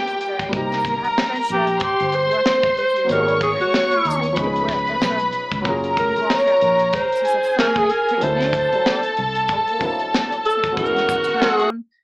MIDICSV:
0, 0, Header, 1, 7, 480
1, 0, Start_track
1, 0, Tempo, 639659
1, 398, Time_signature, 4, 2, 24, 8
1, 8782, End_track
2, 0, Start_track
2, 0, Title_t, "String section"
2, 0, Program_c, 0, 48
2, 0, Note_on_c, 0, 67, 76
2, 0, Note_on_c, 0, 79, 79
2, 380, Note_off_c, 0, 67, 0
2, 380, Note_off_c, 0, 79, 0
2, 399, Note_on_c, 0, 70, 68
2, 400, Note_on_c, 0, 82, 80
2, 1340, Note_off_c, 0, 70, 0
2, 1341, Note_off_c, 0, 82, 0
2, 1356, Note_on_c, 0, 72, 78
2, 1358, Note_on_c, 0, 84, 82
2, 2299, Note_off_c, 0, 72, 0
2, 2300, Note_off_c, 0, 84, 0
2, 2320, Note_on_c, 0, 73, 72
2, 2322, Note_on_c, 0, 85, 83
2, 3261, Note_off_c, 0, 73, 0
2, 3262, Note_off_c, 0, 85, 0
2, 3283, Note_on_c, 0, 71, 71
2, 3283, Note_on_c, 0, 83, 80
2, 4223, Note_off_c, 0, 71, 0
2, 4223, Note_off_c, 0, 83, 0
2, 4245, Note_on_c, 0, 82, 83
2, 4246, Note_on_c, 0, 70, 73
2, 5419, Note_off_c, 0, 82, 0
2, 5420, Note_off_c, 0, 70, 0
2, 5443, Note_on_c, 0, 80, 81
2, 5446, Note_on_c, 0, 68, 68
2, 6147, Note_off_c, 0, 80, 0
2, 6149, Note_off_c, 0, 68, 0
2, 6161, Note_on_c, 0, 69, 79
2, 6161, Note_on_c, 0, 81, 83
2, 8050, Note_off_c, 0, 81, 0
2, 8051, Note_off_c, 0, 69, 0
2, 8084, Note_on_c, 0, 66, 77
2, 8084, Note_on_c, 0, 78, 86
2, 8782, Note_off_c, 0, 66, 0
2, 8782, Note_off_c, 0, 78, 0
2, 8782, End_track
3, 0, Start_track
3, 0, Title_t, "Alto saxophone"
3, 0, Program_c, 1, 65
3, 1142, Note_on_c, 1, 67, 77
3, 1354, Note_off_c, 1, 67, 0
3, 1376, Note_on_c, 1, 67, 84
3, 1613, Note_on_c, 1, 72, 96
3, 1625, Note_off_c, 1, 67, 0
3, 2087, Note_off_c, 1, 72, 0
3, 2091, Note_on_c, 1, 72, 89
3, 2336, Note_on_c, 1, 70, 84
3, 2347, Note_off_c, 1, 72, 0
3, 2568, Note_off_c, 1, 70, 0
3, 2574, Note_on_c, 1, 68, 71
3, 2633, Note_off_c, 1, 68, 0
3, 2709, Note_on_c, 1, 66, 71
3, 3154, Note_off_c, 1, 66, 0
3, 4493, Note_on_c, 1, 70, 77
3, 4710, Note_off_c, 1, 70, 0
3, 4731, Note_on_c, 1, 73, 87
3, 5213, Note_on_c, 1, 72, 94
3, 5224, Note_off_c, 1, 73, 0
3, 5687, Note_off_c, 1, 72, 0
3, 5695, Note_on_c, 1, 70, 78
3, 5836, Note_on_c, 1, 68, 72
3, 5847, Note_off_c, 1, 70, 0
3, 5934, Note_on_c, 1, 70, 79
3, 5945, Note_off_c, 1, 68, 0
3, 6176, Note_on_c, 1, 72, 86
3, 6187, Note_off_c, 1, 70, 0
3, 6888, Note_off_c, 1, 72, 0
3, 7848, Note_on_c, 1, 69, 94
3, 8068, Note_off_c, 1, 69, 0
3, 8083, Note_on_c, 1, 70, 98
3, 8559, Note_on_c, 1, 68, 88
3, 8570, Note_off_c, 1, 70, 0
3, 8782, Note_off_c, 1, 68, 0
3, 8782, End_track
4, 0, Start_track
4, 0, Title_t, "Grand piano"
4, 0, Program_c, 2, 0
4, 0, Control_c, 2, 64, 127
4, 0, Note_on_c, 2, 55, 67
4, 0, Note_on_c, 2, 58, 62
4, 0, Note_on_c, 2, 59, 57
4, 0, Note_on_c, 2, 63, 61
4, 0, Note_on_c, 2, 65, 76
4, 357, Note_off_c, 2, 55, 0
4, 368, Note_on_c, 2, 55, 68
4, 370, Note_off_c, 2, 58, 0
4, 377, Note_off_c, 2, 59, 0
4, 382, Note_on_c, 2, 58, 60
4, 385, Note_off_c, 2, 63, 0
4, 393, Note_off_c, 2, 65, 0
4, 397, Note_on_c, 2, 60, 60
4, 409, Control_c, 2, 64, 0
4, 411, Note_on_c, 2, 63, 59
4, 426, Note_on_c, 2, 67, 70
4, 553, Control_c, 2, 64, 127
4, 2275, Note_off_c, 2, 55, 0
4, 2282, Note_off_c, 2, 58, 0
4, 2285, Note_on_c, 2, 54, 57
4, 2289, Note_off_c, 2, 60, 0
4, 2296, Note_off_c, 2, 63, 0
4, 2301, Note_on_c, 2, 58, 49
4, 2304, Note_off_c, 2, 67, 0
4, 2315, Note_on_c, 2, 59, 51
4, 2330, Control_c, 2, 64, 0
4, 2330, Note_on_c, 2, 63, 51
4, 2345, Note_on_c, 2, 67, 51
4, 2389, Note_off_c, 2, 67, 0
4, 2395, Note_on_c, 2, 68, 60
4, 2471, Control_c, 2, 64, 127
4, 3244, Note_off_c, 2, 54, 0
4, 3248, Note_on_c, 2, 53, 65
4, 3252, Note_off_c, 2, 58, 0
4, 3253, Note_off_c, 2, 59, 0
4, 3264, Note_on_c, 2, 59, 59
4, 3266, Note_off_c, 2, 63, 0
4, 3280, Note_on_c, 2, 61, 63
4, 3291, Control_c, 2, 64, 0
4, 3294, Note_on_c, 2, 63, 62
4, 3296, Note_off_c, 2, 68, 0
4, 3307, Note_on_c, 2, 68, 73
4, 3431, Control_c, 2, 64, 127
4, 4205, Note_off_c, 2, 53, 0
4, 4211, Note_on_c, 2, 54, 65
4, 4213, Note_off_c, 2, 59, 0
4, 4221, Note_off_c, 2, 61, 0
4, 4225, Note_on_c, 2, 58, 60
4, 4228, Note_off_c, 2, 63, 0
4, 4235, Note_off_c, 2, 68, 0
4, 4243, Note_on_c, 2, 61, 59
4, 4251, Control_c, 2, 64, 0
4, 4256, Note_on_c, 2, 65, 58
4, 4269, Note_on_c, 2, 68, 71
4, 4392, Control_c, 2, 64, 127
4, 6116, Note_off_c, 2, 54, 0
4, 6123, Note_off_c, 2, 58, 0
4, 6132, Note_off_c, 2, 61, 0
4, 6134, Note_on_c, 2, 54, 55
4, 6138, Note_off_c, 2, 65, 0
4, 6145, Note_off_c, 2, 68, 0
4, 6145, Note_on_c, 2, 60, 53
4, 6162, Note_on_c, 2, 62, 51
4, 6169, Control_c, 2, 64, 0
4, 6176, Note_on_c, 2, 64, 55
4, 6189, Note_on_c, 2, 69, 61
4, 6306, Control_c, 2, 64, 127
4, 7323, Note_off_c, 2, 54, 0
4, 7329, Note_off_c, 2, 60, 0
4, 7337, Note_off_c, 2, 62, 0
4, 7344, Note_off_c, 2, 64, 0
4, 7346, Note_on_c, 2, 54, 54
4, 7351, Note_off_c, 2, 69, 0
4, 7353, Note_on_c, 2, 60, 49
4, 7360, Note_on_c, 2, 62, 48
4, 7368, Note_on_c, 2, 64, 49
4, 7374, Note_on_c, 2, 69, 60
4, 8032, Note_off_c, 2, 54, 0
4, 8044, Note_on_c, 2, 54, 56
4, 8059, Note_on_c, 2, 59, 53
4, 8076, Note_on_c, 2, 61, 53
4, 8077, Note_off_c, 2, 60, 0
4, 8077, Note_off_c, 2, 64, 0
4, 8080, Note_off_c, 2, 62, 0
4, 8087, Note_off_c, 2, 69, 0
4, 8088, Note_on_c, 2, 64, 51
4, 8089, Control_c, 2, 64, 0
4, 8104, Note_on_c, 2, 68, 66
4, 8241, Control_c, 2, 64, 127
4, 8782, Note_off_c, 2, 54, 0
4, 8782, Note_off_c, 2, 59, 0
4, 8782, Note_off_c, 2, 61, 0
4, 8782, Note_off_c, 2, 64, 0
4, 8782, Note_off_c, 2, 68, 0
4, 8782, End_track
5, 0, Start_track
5, 0, Title_t, "Fingered electric bass"
5, 0, Program_c, 3, 33
5, 401, Note_on_c, 3, 36, 92
5, 740, Note_off_c, 3, 36, 0
5, 1127, Note_on_c, 3, 34, 78
5, 1338, Note_off_c, 3, 34, 0
5, 1505, Note_on_c, 3, 31, 79
5, 1717, Note_off_c, 3, 31, 0
5, 2323, Note_on_c, 3, 32, 99
5, 2661, Note_off_c, 3, 32, 0
5, 3041, Note_on_c, 3, 39, 75
5, 3255, Note_off_c, 3, 39, 0
5, 3285, Note_on_c, 3, 37, 83
5, 3712, Note_off_c, 3, 37, 0
5, 3767, Note_on_c, 3, 35, 71
5, 3979, Note_off_c, 3, 35, 0
5, 4143, Note_on_c, 3, 37, 71
5, 4232, Note_off_c, 3, 37, 0
5, 4244, Note_on_c, 3, 30, 89
5, 4582, Note_off_c, 3, 30, 0
5, 4969, Note_on_c, 3, 34, 72
5, 5180, Note_off_c, 3, 34, 0
5, 6172, Note_on_c, 3, 38, 89
5, 6506, Note_off_c, 3, 38, 0
5, 6892, Note_on_c, 3, 36, 74
5, 7102, Note_off_c, 3, 36, 0
5, 8085, Note_on_c, 3, 40, 97
5, 8422, Note_off_c, 3, 40, 0
5, 8782, End_track
6, 0, Start_track
6, 0, Title_t, "Muted fingered electric bass strokes"
6, 785, Note_on_c, 9, 29, 39
6, 860, Note_off_c, 9, 29, 0
6, 2703, Note_on_c, 9, 29, 39
6, 2778, Note_off_c, 9, 29, 0
6, 4630, Note_on_c, 9, 29, 39
6, 4705, Note_off_c, 9, 29, 0
6, 6550, Note_on_c, 9, 29, 41
6, 6625, Note_off_c, 9, 29, 0
6, 8470, Note_on_c, 9, 29, 40
6, 8545, Note_off_c, 9, 29, 0
6, 8782, End_track
7, 0, Start_track
7, 0, Title_t, "Drums"
7, 56, Note_on_c, 9, 42, 51
7, 131, Note_off_c, 9, 42, 0
7, 156, Note_on_c, 9, 42, 59
7, 231, Note_off_c, 9, 42, 0
7, 296, Note_on_c, 9, 36, 75
7, 299, Note_on_c, 9, 42, 46
7, 371, Note_off_c, 9, 36, 0
7, 375, Note_off_c, 9, 42, 0
7, 397, Note_on_c, 9, 36, 97
7, 397, Note_on_c, 9, 42, 76
7, 472, Note_off_c, 9, 42, 0
7, 473, Note_off_c, 9, 36, 0
7, 541, Note_on_c, 9, 42, 42
7, 547, Note_on_c, 9, 38, 30
7, 616, Note_off_c, 9, 42, 0
7, 622, Note_off_c, 9, 38, 0
7, 636, Note_on_c, 9, 36, 74
7, 641, Note_on_c, 9, 42, 66
7, 711, Note_off_c, 9, 36, 0
7, 716, Note_off_c, 9, 42, 0
7, 783, Note_on_c, 9, 42, 43
7, 858, Note_off_c, 9, 42, 0
7, 885, Note_on_c, 9, 38, 99
7, 960, Note_off_c, 9, 38, 0
7, 1016, Note_on_c, 9, 42, 50
7, 1091, Note_off_c, 9, 42, 0
7, 1118, Note_on_c, 9, 42, 56
7, 1193, Note_off_c, 9, 42, 0
7, 1254, Note_on_c, 9, 42, 50
7, 1329, Note_off_c, 9, 42, 0
7, 1350, Note_on_c, 9, 42, 79
7, 1359, Note_on_c, 9, 36, 78
7, 1426, Note_off_c, 9, 42, 0
7, 1434, Note_off_c, 9, 36, 0
7, 1499, Note_on_c, 9, 42, 47
7, 1574, Note_off_c, 9, 42, 0
7, 1592, Note_on_c, 9, 42, 57
7, 1667, Note_off_c, 9, 42, 0
7, 1736, Note_on_c, 9, 42, 41
7, 1811, Note_off_c, 9, 42, 0
7, 1844, Note_on_c, 9, 38, 96
7, 1919, Note_off_c, 9, 38, 0
7, 1977, Note_on_c, 9, 36, 86
7, 1979, Note_on_c, 9, 42, 50
7, 2052, Note_off_c, 9, 36, 0
7, 2054, Note_off_c, 9, 42, 0
7, 2080, Note_on_c, 9, 42, 54
7, 2155, Note_off_c, 9, 42, 0
7, 2221, Note_on_c, 9, 42, 47
7, 2296, Note_off_c, 9, 42, 0
7, 2320, Note_on_c, 9, 42, 78
7, 2395, Note_off_c, 9, 42, 0
7, 2463, Note_on_c, 9, 42, 42
7, 2538, Note_off_c, 9, 42, 0
7, 2558, Note_on_c, 9, 36, 79
7, 2564, Note_on_c, 9, 42, 66
7, 2634, Note_off_c, 9, 36, 0
7, 2639, Note_off_c, 9, 42, 0
7, 2705, Note_on_c, 9, 42, 38
7, 2780, Note_off_c, 9, 42, 0
7, 2807, Note_on_c, 9, 38, 99
7, 2883, Note_off_c, 9, 38, 0
7, 2935, Note_on_c, 9, 42, 49
7, 3010, Note_off_c, 9, 42, 0
7, 3040, Note_on_c, 9, 42, 56
7, 3115, Note_off_c, 9, 42, 0
7, 3174, Note_on_c, 9, 42, 50
7, 3249, Note_off_c, 9, 42, 0
7, 3273, Note_on_c, 9, 42, 78
7, 3281, Note_on_c, 9, 36, 77
7, 3348, Note_off_c, 9, 42, 0
7, 3356, Note_off_c, 9, 36, 0
7, 3419, Note_on_c, 9, 42, 47
7, 3495, Note_off_c, 9, 42, 0
7, 3514, Note_on_c, 9, 42, 55
7, 3517, Note_on_c, 9, 36, 74
7, 3525, Note_on_c, 9, 38, 31
7, 3589, Note_off_c, 9, 42, 0
7, 3592, Note_off_c, 9, 36, 0
7, 3600, Note_off_c, 9, 38, 0
7, 3656, Note_on_c, 9, 42, 40
7, 3731, Note_off_c, 9, 42, 0
7, 3765, Note_on_c, 9, 38, 91
7, 3840, Note_off_c, 9, 38, 0
7, 3897, Note_on_c, 9, 42, 48
7, 3972, Note_off_c, 9, 42, 0
7, 3995, Note_on_c, 9, 42, 53
7, 4070, Note_off_c, 9, 42, 0
7, 4139, Note_on_c, 9, 36, 76
7, 4139, Note_on_c, 9, 42, 48
7, 4214, Note_off_c, 9, 36, 0
7, 4214, Note_off_c, 9, 42, 0
7, 4237, Note_on_c, 9, 42, 72
7, 4241, Note_on_c, 9, 36, 100
7, 4312, Note_off_c, 9, 42, 0
7, 4316, Note_off_c, 9, 36, 0
7, 4381, Note_on_c, 9, 42, 42
7, 4456, Note_off_c, 9, 42, 0
7, 4480, Note_on_c, 9, 36, 82
7, 4483, Note_on_c, 9, 42, 64
7, 4555, Note_off_c, 9, 36, 0
7, 4558, Note_off_c, 9, 42, 0
7, 4624, Note_on_c, 9, 42, 42
7, 4699, Note_off_c, 9, 42, 0
7, 4728, Note_on_c, 9, 38, 95
7, 4803, Note_off_c, 9, 38, 0
7, 4857, Note_on_c, 9, 42, 50
7, 4932, Note_off_c, 9, 42, 0
7, 4962, Note_on_c, 9, 42, 56
7, 5037, Note_off_c, 9, 42, 0
7, 5097, Note_on_c, 9, 42, 49
7, 5172, Note_off_c, 9, 42, 0
7, 5198, Note_on_c, 9, 42, 83
7, 5204, Note_on_c, 9, 36, 78
7, 5273, Note_off_c, 9, 42, 0
7, 5279, Note_off_c, 9, 36, 0
7, 5346, Note_on_c, 9, 42, 48
7, 5421, Note_off_c, 9, 42, 0
7, 5439, Note_on_c, 9, 42, 60
7, 5515, Note_off_c, 9, 42, 0
7, 5583, Note_on_c, 9, 42, 40
7, 5658, Note_off_c, 9, 42, 0
7, 5693, Note_on_c, 9, 38, 90
7, 5768, Note_off_c, 9, 38, 0
7, 5822, Note_on_c, 9, 36, 87
7, 5826, Note_on_c, 9, 42, 48
7, 5897, Note_off_c, 9, 36, 0
7, 5901, Note_off_c, 9, 42, 0
7, 5924, Note_on_c, 9, 42, 53
7, 5999, Note_off_c, 9, 42, 0
7, 6067, Note_on_c, 9, 42, 47
7, 6142, Note_off_c, 9, 42, 0
7, 6163, Note_on_c, 9, 42, 80
7, 6238, Note_off_c, 9, 42, 0
7, 6306, Note_on_c, 9, 42, 42
7, 6312, Note_on_c, 9, 38, 32
7, 6381, Note_off_c, 9, 42, 0
7, 6387, Note_off_c, 9, 38, 0
7, 6401, Note_on_c, 9, 36, 79
7, 6406, Note_on_c, 9, 42, 62
7, 6476, Note_off_c, 9, 36, 0
7, 6481, Note_off_c, 9, 42, 0
7, 6548, Note_on_c, 9, 42, 40
7, 6623, Note_off_c, 9, 42, 0
7, 6649, Note_on_c, 9, 38, 95
7, 6724, Note_off_c, 9, 38, 0
7, 6777, Note_on_c, 9, 42, 49
7, 6852, Note_off_c, 9, 42, 0
7, 6880, Note_on_c, 9, 42, 57
7, 6955, Note_off_c, 9, 42, 0
7, 7017, Note_on_c, 9, 42, 52
7, 7092, Note_off_c, 9, 42, 0
7, 7115, Note_on_c, 9, 42, 80
7, 7122, Note_on_c, 9, 36, 81
7, 7190, Note_off_c, 9, 42, 0
7, 7197, Note_off_c, 9, 36, 0
7, 7261, Note_on_c, 9, 42, 46
7, 7336, Note_off_c, 9, 42, 0
7, 7358, Note_on_c, 9, 42, 60
7, 7359, Note_on_c, 9, 36, 77
7, 7433, Note_off_c, 9, 42, 0
7, 7434, Note_off_c, 9, 36, 0
7, 7499, Note_on_c, 9, 42, 40
7, 7574, Note_off_c, 9, 42, 0
7, 7612, Note_on_c, 9, 38, 97
7, 7687, Note_off_c, 9, 38, 0
7, 7746, Note_on_c, 9, 42, 51
7, 7821, Note_off_c, 9, 42, 0
7, 7844, Note_on_c, 9, 42, 54
7, 7919, Note_off_c, 9, 42, 0
7, 7982, Note_on_c, 9, 36, 78
7, 7987, Note_on_c, 9, 42, 49
7, 8057, Note_off_c, 9, 36, 0
7, 8062, Note_off_c, 9, 42, 0
7, 8083, Note_on_c, 9, 36, 100
7, 8085, Note_on_c, 9, 42, 75
7, 8158, Note_off_c, 9, 36, 0
7, 8160, Note_off_c, 9, 42, 0
7, 8228, Note_on_c, 9, 42, 40
7, 8234, Note_on_c, 9, 38, 30
7, 8303, Note_off_c, 9, 42, 0
7, 8309, Note_off_c, 9, 38, 0
7, 8320, Note_on_c, 9, 36, 78
7, 8327, Note_on_c, 9, 42, 65
7, 8395, Note_off_c, 9, 36, 0
7, 8402, Note_off_c, 9, 42, 0
7, 8468, Note_on_c, 9, 42, 42
7, 8543, Note_off_c, 9, 42, 0
7, 8567, Note_on_c, 9, 38, 97
7, 8642, Note_off_c, 9, 38, 0
7, 8698, Note_on_c, 9, 42, 48
7, 8774, Note_off_c, 9, 42, 0
7, 8782, End_track
0, 0, End_of_file